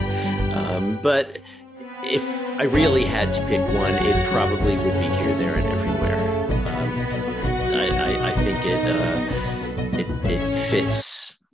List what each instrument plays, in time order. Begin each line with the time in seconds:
Already playing: tuba G1, cello section G2, cello G4, violin section G5
0.07 analog synth bass G2, synth arpeggio sound G4, viola section B4, violin section G5
0.22 analog synth bass G3, synth arpeggio sound D4, viola section G4 D5, violin section B5
0.39 analog synth bass G2, synth arpeggio sound G3, viola section B4, violin section G5, taiko
0.55 analog synth bass G3, synth arpeggio sound D4, viola section G4 D5, violin section B5
0.70 analog synth bass G2, viola section B4, violin section G5
0.87 swell
1.79 cello section B3, cello B3, french horn section B3, violin section B4
2.73 tuba F#1, double bass section F#1, analog synth bass F#2, trombone section C#3 A3, synth arpeggio sound F#3, cello section C#4, cello C#4, french horn section C#4, viola section A4, violin section C#5, taiko, impact
2.89 double bass section F#1, analog synth bass F#2, synth arpeggio sound F#4, violin section C#5
3.05 tuba F#1, double bass section F#1, analog synth bass F#2, synth arpeggio sound A3, violin section A4, viola section B4
3.21 double bass section F#1, analog synth bass F#2, synth arpeggio sound F#3, violin section C#5
3.36 tuba F#1, double bass section F#1, analog synth bass F#2, synth arpeggio sound A3, viola section C#5, violin section C#5
3.52 double bass section F#1, analog synth bass F#3, synth arpeggio sound C#4, violin section A4
3.67 tuba F#1, double bass section F#1, analog synth bass F#2, synth arpeggio sound F#3, french horn section F#4, cello F#4, cello section F#4, violin section C#5 F#5, taiko
3.84 double bass section F#1, analog synth bass F#2, synth arpeggio sound F#4, violin section C#5
3.99 tuba F#1, double bass section F#1, analog synth bass F#3, synth arpeggio sound C#4, violin section A4, taiko low
4.15 double bass section F#1, analog synth bass F#2, synth arpeggio sound F#3, violin section C#5, taiko
4.30 tuba F#1, double bass section F#1, analog synth bass F#3, synth arpeggio sound C#4, violin section C#5
4.46 analog synth bass F#2
4.61 tuba F#1, double bass section F#1, analog synth bass F#2, synth arpeggio sound F#3, cello C#4, french horn section C#4, cello section C#4, viola section A4, violin section C#5, taiko
4.77 double bass section F#1, analog synth bass F#2, synth arpeggio sound F#4, violin section C#5
4.92 tuba F#1, double bass section F#1, analog synth bass F#2, synth arpeggio sound A3, violin section A4, viola section B4
5.08 double bass section F#1, analog synth bass F#2, synth arpeggio sound F#3, violin section C#5
5.24 tuba F#1, double bass section F#1, analog synth bass F#2, synth arpeggio sound A3, viola section A4, violin section C#5
5.40 double bass section F#1, analog synth bass F#3, synth arpeggio sound C#4, violin section A4
5.55 tuba F#1, double bass section F#1, analog synth bass F#2, synth arpeggio sound F#3, cello section A3, cello A3, french horn section A3, violin section A4 C#5, viola section C#5, taiko
5.71 double bass section F#1, analog synth bass F#2, synth arpeggio sound F#4, violin section C#5
5.86 tuba F#1, double bass section F#1, analog synth bass F#3, synth arpeggio sound C#4, violin section A4, viola section B4, taiko low
6.02 double bass section F#1, analog synth bass F#2, synth arpeggio sound F#3, violin section C#5, taiko
6.18 tuba F#1, double bass section F#1, analog synth bass F#3, synth arpeggio sound C#4, viola section A4, violin section C#5
6.34 analog synth bass F#2
6.49 tuba B1, double bass section B1, analog synth bass B2, trombone section D#3 B3, cello section B3, french horn section B3, synth arpeggio sound B3, cello B3, viola section F#4, violin section B4 D#5, taiko
6.65 double bass section B1, analog synth bass B2, synth arpeggio sound B4, violin section D#5
6.80 tuba B1, double bass section B1, analog synth bass B2, synth arpeggio sound D#4, viola section G4, violin section B4
6.97 double bass section B1, analog synth bass B2, synth arpeggio sound B3, violin section D#5
7.12 tuba B1, double bass section B1, analog synth bass B2, synth arpeggio sound D#4, viola section A4, violin section D#5
7.27 double bass section B1, analog synth bass B3, synth arpeggio sound F#4, violin section B4
7.43 tuba B1, double bass section B1, analog synth bass B2, synth arpeggio sound B3, cello section F#4, french horn section F#4, cello F#4, viola section B4, violin section D#5 F#5, taiko
7.58 double bass section B1, analog synth bass B2, synth arpeggio sound B4, violin section D#5
7.74 tuba B1, double bass section B1, analog synth bass B3, synth arpeggio sound F#4, violin section B4, viola section C#5
7.89 double bass section B1, analog synth bass B2, synth arpeggio sound B3, violin section D#5, taiko
8.05 tuba B1, double bass section B1, analog synth bass B3, synth arpeggio sound F#4, viola section D#5, violin section D#5
8.20 analog synth bass B2
8.35 double bass section B1, tuba B1, analog synth bass B2, synth arpeggio sound B3, cello section D#4, cello D#4, french horn section D#4, viola section B4, violin section D#5, taiko
8.52 double bass section B1, analog synth bass B2, synth arpeggio sound B4, violin section D#5
8.68 double bass section B1, tuba B1, analog synth bass B2, synth arpeggio sound D#4, viola section A4, violin section B4
8.83 double bass section B1, analog synth bass B2, synth arpeggio sound B3, violin section D#5
8.99 double bass section B1, tuba B1, analog synth bass B2, synth arpeggio sound D#4, viola section G4, violin section D#5
9.14 double bass section B1, analog synth bass B3, synth arpeggio sound F#4, violin section B4
9.30 double bass section B1, tuba B1, analog synth bass B2, cello section B3, french horn section B3, cello B3, synth arpeggio sound B3, viola section F#4, violin section B4 D#5, taiko
9.46 double bass section B1, analog synth bass B2, synth arpeggio sound B4, violin section D#5
9.61 double bass section B1, tuba B1, analog synth bass B3, synth arpeggio sound F#4, viola section A4, violin section B4
9.77 double bass section B1, analog synth bass B2, synth arpeggio sound B3, violin section D#5, taiko mid
9.92 tuba B1, double bass section B1, analog synth bass B3, synth arpeggio sound F#4, viola section B4, violin section D#5, taiko high
10.07 analog synth bass B2, taiko low
10.23 tuba A1, double bass section A1, analog synth bass A2, trombone section E3 A3, synth arpeggio sound A3, cello section C#4, french horn section C#4, cello C#4, viola section C#5, violin section C#5 E5, taiko
10.39 double bass section A1, analog synth bass A2, synth arpeggio sound A4, violin section E5
10.54 tuba A1, double bass section A1, analog synth bass A2, synth arpeggio sound C#4, viola section A4, violin section C#5
10.70 double bass section A1, analog synth bass A2, synth arpeggio sound A3, violin section E5
10.86 tuba A1, double bass section A1, analog synth bass A2, synth arpeggio sound C#4, viola section G4, violin section E5